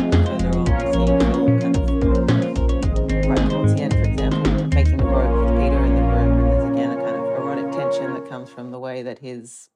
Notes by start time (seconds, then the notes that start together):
Already playing: F3 G#3 C4 F4 G#4 D#5
0.12 F2 G#4, snare, closed hi-hat
0.26 C5, closed hi-hat
0.39 F1 G#3, closed hi-hat
0.53 closed hi-hat
0.66 A#1 A#3 C#4 F4 A#4 C#5, kick, closed hi-hat
0.80 F4, closed hi-hat
0.93 A#1 A#4, closed hi-hat
1.07 C#4 F4 A#4 C#5, closed hi-hat
1.20 A#1 A#3, snare, closed hi-hat
1.34 closed hi-hat
1.48 A#2 C#4
1.61 F4, closed hi-hat
1.74 A#1 A#4, kick, closed hi-hat
1.88 C#5, closed hi-hat
2.01 A#1 A#3 C#4 F4 A#4 C5, kick, closed hi-hat
2.15 closed hi-hat
2.29 A#2 C#4, snare, closed hi-hat
2.42 F4, closed hi-hat
2.56 A#1 A#4, kick, closed hi-hat
2.69 C#5, closed hi-hat
2.83 G#1 D#3 G#3 C4 D#4 G#4 D#5, kick, closed hi-hat
2.96 closed hi-hat
3.10 G#1 C4, closed hi-hat
3.23 C4 D#4 G#4 D#5, closed hi-hat
3.37 G#1 G#4, snare, closed hi-hat
3.50 C5, closed hi-hat
3.64 G#2 G#3
3.77 closed hi-hat
3.91 G#2 C4, kick, closed hi-hat
4.04 D#4, closed hi-hat
4.18 G#1 G#4, closed hi-hat
4.31 C5, snare, closed hi-hat
4.45 G#1 G#3 C4 D#4 G#4 C5, snare, closed hi-hat
4.58 closed hi-hat
4.72 D#2 C4, closed hi-hat
4.85 D#4, closed hi-hat
4.99 A#1 A#2 A#3 C#4 F4 A#4 C#5, kick